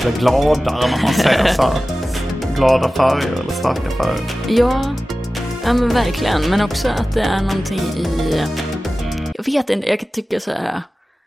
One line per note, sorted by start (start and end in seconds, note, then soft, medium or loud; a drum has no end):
0.00 0.17 D#2 loud
0.00 0.13 D#4 medium
0.00 0.18 F#4 medium
0.00 0.14 A#4 loud
0.00 0.13 D#5 medium
0.00 0.14 F5 loud
0.00 snare loud
0.00 clap loud
0.00 closed hi-hat medium
0.15 0.26 F#3 medium
0.15 0.26 A#3 medium
0.15 0.26 D#4 medium
0.15 0.26 F4 medium
0.15 0.26 F#4 medium
0.15 muted clean electric guitar stroke soft
0.15 closed hi-hat medium
0.27 0.39 D#2 medium
0.27 0.96 F#3 medium
0.27 0.96 A#3 medium
0.27 0.96 D#4 medium
0.27 0.97 F4 medium
0.27 0.40 F4 medium
0.27 0.97 F#4 medium
0.27 0.40 F5 medium
0.27 muted clean electric guitar stroke soft
0.27 kick medium
0.27 closed hi-hat medium
0.42 0.73 D#2 medium
0.42 0.55 F#4 medium
0.42 0.54 A#4 medium
0.42 0.54 F5 medium
0.42 closed hi-hat medium
0.55 closed hi-hat loud
0.68 muted clean electric guitar stroke medium
0.68 closed hi-hat medium
0.81 1.24 D#2 medium
0.81 0.99 F#4 loud
0.81 0.95 A#4 loud
0.81 0.94 F5 loud
0.81 closed hi-hat medium
0.95 muted clean electric guitar stroke soft
0.95 closed hi-hat medium
1.08 1.54 F#3 medium
1.08 1.54 A#3 medium
1.08 1.54 D#4 medium
1.08 1.54 F4 medium
1.08 1.47 F4 medium
1.08 1.54 A#4 loud
1.08 1.47 F5 medium
1.08 muted clean electric guitar stroke soft
1.08 snare loud
1.08 clap loud
1.08 closed hi-hat loud
1.22 muted clean electric guitar stroke soft
1.22 closed hi-hat medium
1.35 1.78 D#2 loud
1.35 kick medium
1.35 open hi-hat medium
1.49 muted clean electric guitar stroke soft
1.49 closed hi-hat medium
1.61 2.18 F3 medium
1.61 2.18 G#3 medium
1.61 2.19 C4 medium
1.61 1.85 C4 medium
1.61 2.19 F4 medium
1.61 2.19 G#4 medium
1.61 1.84 C5 loud
1.61 muted clean electric guitar stroke soft
1.61 kick loud
1.61 closed hi-hat medium
1.76 1.87 G#4 medium
1.76 1.88 C5 medium
1.76 1.88 F5 loud
1.76 closed hi-hat medium
1.88 2.31 F2 loud
1.88 2.27 D#4 medium
1.88 2.02 G#4 medium
1.88 2.02 C5 medium
1.88 2.27 D#5 medium
1.88 2.01 F5 medium
1.88 closed hi-hat medium
2.03 muted clean electric guitar stroke soft
2.03 kick loud
2.03 closed hi-hat medium
2.15 2.33 G#4 medium
2.15 2.29 C5 medium
2.15 2.28 F5 loud
2.15 snare loud
2.15 clap loud
2.15 closed hi-hat medium
2.29 2.40 F3 medium
2.29 2.40 G#3 medium
2.29 2.40 C4 medium
2.29 2.40 F4 medium
2.29 2.40 G#4 medium
2.29 muted clean electric guitar stroke medium
2.29 closed hi-hat medium
2.42 2.54 F2 medium
2.42 3.11 F3 medium
2.42 3.11 G#3 medium
2.42 3.11 C4 medium
2.42 3.11 F4 medium
2.42 2.54 F4 medium
2.42 3.11 A#4 medium
2.42 2.54 F5 medium
2.42 muted clean electric guitar stroke soft
2.42 kick loud
2.42 closed hi-hat medium
2.56 2.88 F2 medium
2.56 2.69 G#4 medium
2.56 2.69 C5 medium
2.56 2.69 F5 medium
2.56 closed hi-hat medium
2.69 closed hi-hat loud
2.83 muted clean electric guitar stroke medium
2.83 closed hi-hat medium
2.95 3.38 F2 medium
2.95 3.13 G#4 medium
2.95 3.09 C5 medium
2.95 3.08 F5 loud
2.95 closed hi-hat medium
3.10 muted clean electric guitar stroke soft
3.10 closed hi-hat medium
3.22 3.68 F3 loud
3.22 3.68 G#3 medium
3.22 3.68 C4 medium
3.22 3.68 F4 loud
3.22 3.68 G#4 loud
3.22 muted clean electric guitar stroke soft
3.22 snare medium
3.22 clap loud
3.22 closed hi-hat loud
3.36 3.48 G#4 medium
3.36 3.48 C5 medium
3.36 3.49 F5 medium
3.36 closed hi-hat medium
3.49 3.92 F2 medium
3.49 3.62 C4 medium
3.49 3.67 G#4 medium
3.49 3.61 C5 medium
3.49 3.63 C5 medium
3.49 3.62 F5 medium
3.49 open hi-hat medium
3.63 muted clean electric guitar stroke soft
3.63 closed hi-hat medium
3.76 4.33 F3 medium
3.76 4.33 A#3 medium
3.76 4.33 C#4 medium
3.76 3.99 C#4 medium
3.76 4.33 F4 medium
3.76 4.33 A#4 medium
3.76 3.99 C#5 loud
3.76 muted clean electric guitar stroke soft
3.76 kick loud
3.76 closed hi-hat medium
3.90 4.01 F4 medium
3.90 4.02 A#4 medium
3.90 4.02 C#5 medium
3.90 closed hi-hat medium
4.02 4.45 A#1 loud
4.02 4.42 D#4 medium
4.02 4.17 F4 medium
4.02 4.16 A#4 medium
4.02 4.16 C#5 medium
4.02 4.42 D#5 medium
4.02 closed hi-hat medium
4.17 muted clean electric guitar stroke soft
4.17 closed hi-hat medium
4.29 4.47 F4 medium
4.29 4.43 A#4 medium
4.29 4.42 C#5 medium
4.29 snare loud
4.29 clap loud
4.29 closed hi-hat medium
4.43 4.54 F3 medium
4.43 4.54 A#3 medium
4.43 4.54 C#4 medium
4.43 4.54 F4 medium
4.43 4.55 A#4 medium
4.43 muted clean electric guitar stroke soft
4.43 closed hi-hat medium
4.56 4.68 A#1 medium
4.56 5.25 F3 medium
4.56 5.25 A#3 medium
4.56 5.25 C#4 medium
4.56 5.25 F4 medium
4.56 4.69 F4 medium
4.56 5.25 A#4 medium
4.56 4.68 F5 medium
4.56 muted clean electric guitar stroke soft
4.56 kick medium
4.56 closed hi-hat medium
4.70 5.02 A#1 medium
4.70 4.83 F4 soft
4.70 4.83 A#4 medium
4.70 4.83 C#5 medium
4.70 closed hi-hat medium
4.83 closed hi-hat loud
4.97 muted clean electric guitar stroke soft
4.97 closed hi-hat medium
5.09 5.53 A#1 medium
5.09 5.27 F4 medium
5.09 5.23 A#4 medium
5.09 5.22 C#5 medium
5.09 closed hi-hat medium
5.24 muted clean electric guitar stroke soft
5.24 closed hi-hat medium
5.36 5.82 F3 medium
5.36 5.82 A#3 medium
5.36 5.83 C#4 medium
5.36 5.83 F4 medium
5.36 5.76 F4 medium
5.36 5.83 A#4 medium
5.36 5.75 F5 medium
5.36 muted clean electric guitar stroke medium
5.36 snare medium
5.36 clap loud
5.36 closed hi-hat loud
5.51 muted clean electric guitar stroke soft
5.51 closed hi-hat medium
5.63 6.06 A#1 loud
5.63 kick loud
5.63 open hi-hat medium
5.77 muted clean electric guitar stroke soft
5.77 closed hi-hat medium
5.90 6.47 D#3 medium
5.90 6.47 G#3 medium
5.90 6.47 C#4 medium
5.90 6.13 C#4 medium
5.90 6.47 D#4 medium
5.90 6.47 G#4 medium
5.90 6.13 C#5 loud
5.90 muted clean electric guitar stroke soft
5.90 kick loud
5.90 closed hi-hat medium
6.04 6.16 D#4 medium
6.04 6.16 G#4 medium
6.04 6.17 C#5 medium
6.04 closed hi-hat medium
6.17 6.60 G#1 loud
6.17 6.31 D#4 medium
6.17 6.56 D#4 medium
6.17 6.31 G#4 medium
6.17 6.30 C#5 medium
6.17 6.56 D#5 medium
6.17 closed hi-hat medium
6.31 muted clean electric guitar stroke soft
6.31 kick loud
6.31 closed hi-hat medium
6.44 6.61 D#4 medium
6.44 6.57 G#4 medium
6.44 6.57 C#5 loud
6.44 snare loud
6.44 clap loud
6.44 closed hi-hat loud
6.58 6.69 D#3 medium
6.58 6.69 G#3 medium
6.58 6.69 C#4 medium
6.58 6.69 D#4 medium
6.58 6.69 G#4 medium
6.58 muted clean electric guitar stroke medium
6.58 closed hi-hat medium
6.71 6.82 G#1 medium
6.71 7.39 D#3 medium
6.71 7.39 G#3 medium
6.71 7.39 C#4 medium
6.71 7.39 D#4 medium
6.71 6.83 F4 medium
6.71 7.40 G#4 medium
6.71 6.82 F5 medium
6.71 muted clean electric guitar stroke soft
6.71 kick medium
6.71 closed hi-hat medium
6.85 7.16 G#1 medium
6.85 6.98 D#4 medium
6.85 6.97 G#4 medium
6.85 6.97 C#5 medium
6.85 closed hi-hat medium
6.97 kick loud
6.97 closed hi-hat loud
7.12 muted clean electric guitar stroke medium
7.12 closed hi-hat medium
7.24 7.67 G#1 medium
7.24 7.42 D#4 medium
7.24 7.38 G#4 loud
7.24 7.37 C#5 loud
7.24 kick loud
7.24 closed hi-hat medium
7.38 muted clean electric guitar stroke medium
7.38 closed hi-hat medium
7.51 7.78 D#3 loud
7.51 7.78 G#3 loud
7.51 7.78 C#4 medium
7.51 7.77 D#4 medium
7.51 7.78 G#4 loud
7.51 muted clean electric guitar stroke soft
7.51 snare medium
7.51 clap loud
7.51 closed hi-hat loud
7.65 7.78 D#4 medium
7.65 7.77 G#4 medium
7.65 7.77 C#5 medium
7.65 closed hi-hat medium
7.78 8.20 D#2 loud
7.78 8.57 F#3 medium
7.78 8.57 A#3 medium
7.78 8.57 D#4 medium
7.78 7.90 D#4 medium
7.78 8.57 F4 medium
7.78 7.95 F#4 medium
7.78 8.57 F#4 medium
7.78 7.92 A#4 medium
7.78 7.89 D#5 medium
7.78 7.91 F5 loud
7.78 open hi-hat medium
7.92 muted clean electric guitar stroke medium
7.92 closed hi-hat medium
8.04 8.27 C#4 medium
8.04 8.27 C#5 medium
8.04 muted clean electric guitar stroke soft
8.04 kick loud
8.04 closed hi-hat medium
8.19 8.30 F#4 medium
8.19 8.31 A#4 medium
8.19 8.31 F5 medium
8.19 closed hi-hat medium
8.31 8.74 D#2 loud
8.31 8.70 D#4 medium
8.31 8.45 F#4 medium
8.31 8.45 A#4 medium
8.31 8.70 D#5 medium
8.31 8.44 F5 medium
8.31 closed hi-hat medium
8.46 muted clean electric guitar stroke medium
8.46 closed hi-hat medium
8.58 8.75 F#4 medium
8.58 8.72 A#4 loud
8.58 8.71 F5 loud
8.58 snare loud
8.58 clap loud
8.58 closed hi-hat loud
8.72 8.83 F#3 medium
8.72 8.83 A#3 medium
8.72 8.83 D#4 medium
8.72 8.83 F4 medium
8.72 8.83 F#4 medium
8.72 muted clean electric guitar stroke medium
8.72 closed hi-hat medium
8.85 8.96 D#2 medium
8.85 9.33 F#3 medium
8.85 9.33 A#3 medium
8.85 9.33 D#4 medium
8.85 9.33 F4 medium
8.85 8.97 F4 medium
8.85 9.33 F#4 medium
8.85 8.97 F5 medium
8.85 muted clean electric guitar stroke soft
8.85 kick loud
8.85 closed hi-hat medium
8.99 9.30 D#2 medium
8.99 9.12 F#4 medium
8.99 9.12 A#4 medium
8.99 9.11 F5 medium
8.99 closed hi-hat medium
9.12 closed hi-hat loud
9.26 muted clean electric guitar stroke medium
9.26 closed hi-hat medium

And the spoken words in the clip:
blir gladare när man ser så här, glada färger eller starka färger. Ja, ja men verkligen. Men också att det är någonting i, jag vet inte, jag kan tycka så här,